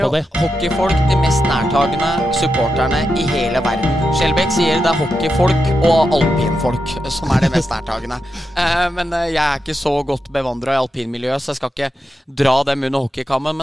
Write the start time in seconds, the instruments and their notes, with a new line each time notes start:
0.34 upright bass G1, vibraphone D5 F5, high conga, high timbale, claves
0.53 upright piano A#3 A#4 D5, high conga
0.71 vibraphone D5 G5, high conga, high timbale
0.89 upright bass C2, upright piano D#3 D#4 D#5, high conga, low conga, high timbale, claves
1.08 upright piano G3 G4 A#4, vibraphone G5 A#5, high conga
1.26 upright piano G3 G4 A#4, high conga, high timbale
1.44 upright bass G1, high conga, high timbale, low timbale, claves
1.63 upright piano F3 F4 F5, vibraphone F5 A5, high conga
1.81 upright piano F3 F4 F5, vibraphone D5 G5, high conga, high timbale
1.99 high conga, high timbale, claves
2.18 upright piano A#3 A#4 D5, vibraphone D5 G5, high conga
2.36 upright bass C2, high timbale
2.54 upright piano D#3 D#4 D#5, high conga, high timbale, claves
2.73 upright piano G3 G4 A#4, high conga
2.91 upright bass G1, high conga, high timbale
3.09 upright piano F3 F4 F5
3.28 vibraphone D5 F5, high conga, high timbale, claves
3.46 upright piano A#3 A#4 D5, high conga
3.58 vibraphone A5
3.65 vibraphone D5 G5, high conga, high timbale
3.83 upright bass C2, upright piano D#3 D#4 D#5, high conga, low conga, high timbale, claves
4.01 upright piano G3 G4 A#4, vibraphone G5 A#5, high conga
4.20 upright piano G3 G4 A#4, high conga, high timbale
4.37 upright bass G1, high conga, high timbale, claves
4.56 upright piano F3 F4 F5, vibraphone G5 A#5, high conga
4.75 upright piano F3 F4 F5, vibraphone F5 A5, high conga, high timbale
4.93 high conga, high timbale, claves
5.11 upright piano A#3 A#4 D5, vibraphone D5 G5, high conga
5.30 upright bass C2, high timbale
5.47 upright piano D#3 D#4 D#5, high conga, high timbale, claves
5.65 upright piano G3 G4 A#4, high conga
5.84 upright bass G1, high conga, high timbale, low timbale
6.03 upright piano F3 F4 F5
6.20 upright bass G1, upright piano G3 D4 F4 G4 A#4 D5, vibraphone A#5, low conga, low timbale, claves